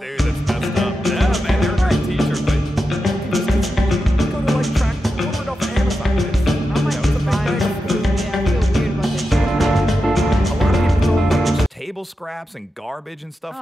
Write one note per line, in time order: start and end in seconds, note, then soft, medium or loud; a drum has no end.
0.19 0.44 D3 medium
0.19 kick medium
0.19 closed hi-hat medium
0.19 shekere medium
0.35 closed hi-hat soft
0.47 closed hi-hat soft
0.47 high conga medium
0.47 shekere medium
0.63 0.75 F3 medium
0.63 closed hi-hat soft
0.63 shekere soft
0.76 1.01 G3 medium
0.76 closed hi-hat medium
0.76 high conga medium
0.76 shekere medium
1.05 1.18 F3 medium
1.05 closed hi-hat soft
1.05 high conga medium
1.05 shekere medium
1.21 1.45 G3 medium
1.21 kick medium
1.21 closed hi-hat soft
1.21 shekere soft
1.34 closed hi-hat medium
1.34 shekere medium
1.49 1.61 G3 medium
1.49 kick medium
1.49 closed hi-hat soft
1.49 high conga medium
1.62 1.87 F3 medium
1.62 closed hi-hat soft
1.62 shekere medium
1.78 kick medium
1.78 closed hi-hat soft
1.78 shekere soft
1.91 2.15 D3 medium
1.91 closed hi-hat medium
1.91 high conga medium
1.91 shekere medium
2.19 2.44 D3 medium
2.19 closed hi-hat soft
2.19 high conga medium
2.19 shekere soft
2.35 closed hi-hat soft
2.35 shekere medium
2.48 2.72 D3 medium
2.48 kick medium
2.48 closed hi-hat medium
2.48 shekere medium
2.65 closed hi-hat soft
2.77 closed hi-hat soft
2.77 high conga medium
2.77 shekere medium
2.92 3.03 F3 medium
2.92 shekere soft
3.05 3.29 G3 medium
3.05 closed hi-hat medium
3.05 shekere medium
3.33 3.46 F3 medium
3.33 closed hi-hat soft
3.33 high conga medium
3.33 shekere medium
3.48 3.73 G3 medium
3.48 kick medium
3.48 closed hi-hat soft
3.48 shekere soft
3.63 closed hi-hat medium
3.63 shekere medium
3.77 3.89 G3 medium
3.77 kick medium
3.77 closed hi-hat soft
3.77 high conga medium
3.91 4.15 F3 medium
3.91 closed hi-hat soft
3.91 shekere medium
4.06 kick medium
4.06 shekere soft
4.19 4.44 D3 medium
4.19 closed hi-hat medium
4.19 high conga medium
4.19 shekere medium
4.48 4.72 D3 medium
4.48 closed hi-hat soft
4.48 high conga medium
4.48 shekere soft
4.63 shekere medium
4.76 muted clean electric guitar stroke medium
4.76 kick medium
4.76 closed hi-hat medium
4.76 shekere medium
4.92 closed hi-hat soft
5.04 closed hi-hat soft
5.04 high conga medium
5.04 shekere medium
5.19 5.31 F3 medium
5.19 closed hi-hat soft
5.19 shekere soft
5.33 closed hi-hat medium
5.33 shekere medium
5.62 muted clean electric guitar stroke medium
5.62 closed hi-hat soft
5.62 high conga medium
5.62 shekere medium
5.76 6.01 G3 medium
5.76 kick medium
5.76 closed hi-hat soft
5.76 shekere soft
5.90 closed hi-hat medium
5.90 shekere medium
6.05 6.17 G3 medium
6.05 kick medium
6.05 closed hi-hat soft
6.18 6.43 F3 medium
6.18 closed hi-hat soft
6.18 shekere medium
6.34 kick medium
6.34 closed hi-hat soft
6.34 shekere soft
6.47 6.72 D3 medium
6.47 closed hi-hat medium
6.47 high conga medium
6.47 shekere medium
6.76 7.00 D3 medium
6.76 closed hi-hat soft
6.76 high conga medium
6.76 shekere soft
6.91 closed hi-hat soft
6.91 shekere medium
7.04 7.29 D3 medium
7.04 kick medium
7.04 closed hi-hat medium
7.04 shekere medium
7.19 closed hi-hat soft
7.32 closed hi-hat soft
7.32 high conga medium
7.32 shekere medium
7.47 7.59 F3 medium
7.47 shekere soft
7.59 7.86 G3 medium
7.59 closed hi-hat medium
7.59 shekere medium
7.89 8.03 F3 medium
7.89 closed hi-hat soft
7.89 high conga medium
7.89 shekere medium
8.04 8.29 G3 medium
8.04 kick medium
8.04 closed hi-hat soft
8.04 shekere soft
8.17 closed hi-hat medium
8.17 shekere medium
8.33 8.45 G3 medium
8.33 closed hi-hat soft
8.46 8.71 F3 medium
8.46 kick medium
8.46 closed hi-hat soft
8.46 shekere medium
8.62 kick medium
8.62 shekere soft
8.74 9.00 D3 medium
8.74 closed hi-hat medium
8.74 high conga medium
8.74 shekere medium
9.03 open hi-hat medium
9.03 high conga medium
9.03 shekere soft
9.18 shekere medium
9.31 9.43 G1 medium
9.31 9.57 D3 medium
9.31 9.47 A#3 medium
9.31 9.46 D4 medium
9.31 9.46 F4 medium
9.31 muted clean electric guitar stroke medium
9.31 kick medium
9.31 closed hi-hat medium
9.31 shekere medium
9.47 9.59 D4 soft
9.47 9.59 F4 soft
9.47 9.59 A4 soft
9.47 closed hi-hat soft
9.59 9.82 A#3 medium
9.59 9.78 A#3 medium
9.59 9.82 D4 medium
9.59 9.78 D4 medium
9.59 9.82 F4 medium
9.59 9.78 F4 medium
9.59 9.82 A4 medium
9.59 9.78 A4 medium
9.59 muted fingered electric bass stroke soft
9.59 snare soft
9.59 closed hi-hat soft
9.59 high conga medium
9.59 shekere medium
9.75 9.97 G1 medium
9.75 closed hi-hat soft
9.75 shekere soft
9.88 10.13 A3 medium
9.88 closed hi-hat medium
9.88 shekere medium
10.03 10.32 A#3 medium
10.03 10.32 D4 medium
10.03 10.16 D4 soft
10.03 10.33 F4 medium
10.03 10.16 F4 soft
10.03 10.16 A4 medium
10.03 10.33 A4 medium
10.16 10.29 D2 medium
10.16 10.30 F3 medium
10.16 10.35 A#3 medium
10.16 10.35 D4 medium
10.16 10.35 F4 medium
10.16 10.35 A4 medium
10.16 closed hi-hat soft
10.16 high conga medium
10.16 shekere medium
10.32 10.42 G1 medium
10.32 10.57 G3 medium
10.32 kick medium
10.32 snare soft
10.32 closed hi-hat soft
10.32 shekere soft
10.45 muted fingered electric bass stroke soft
10.45 closed hi-hat medium
10.45 shekere medium
10.60 11.36 F1 medium
10.60 10.72 G3 medium
10.60 10.82 A#3 medium
10.60 10.82 D4 medium
10.60 10.73 D4 soft
10.60 10.73 F4 soft
10.60 10.82 F4 medium
10.60 10.73 A4 soft
10.60 10.82 A4 medium
10.60 kick medium
10.60 closed hi-hat soft
10.60 high conga medium
10.73 10.99 F3 medium
10.73 10.92 A#3 medium
10.73 10.92 D4 medium
10.73 10.92 F4 medium
10.73 10.92 A4 medium
10.73 closed hi-hat soft
10.73 shekere medium
10.89 kick medium
10.89 closed hi-hat soft
10.89 shekere soft
11.01 11.27 D3 medium
11.01 11.31 A#3 medium
11.01 11.31 D4 medium
11.01 11.31 F4 medium
11.01 11.31 A4 medium
11.01 closed hi-hat medium
11.01 high conga medium
11.01 shekere medium
11.17 11.30 D4 soft
11.17 11.30 F4 soft
11.17 11.31 A4 soft
11.31 11.55 D3 medium
11.31 11.49 A#3 medium
11.31 11.49 D4 medium
11.31 11.49 F4 medium
11.31 11.49 A4 medium
11.31 closed hi-hat soft
11.31 high conga medium
11.31 shekere soft
11.46 closed hi-hat soft
11.46 high conga medium
11.46 shekere medium
11.58 11.66 G1 medium
11.58 11.66 A#3 medium
11.58 11.66 D4 medium
11.58 11.66 F4 medium
11.58 11.66 A4 medium
11.58 muted clean electric guitar stroke medium
11.58 kick medium
11.58 closed hi-hat medium
11.58 shekere medium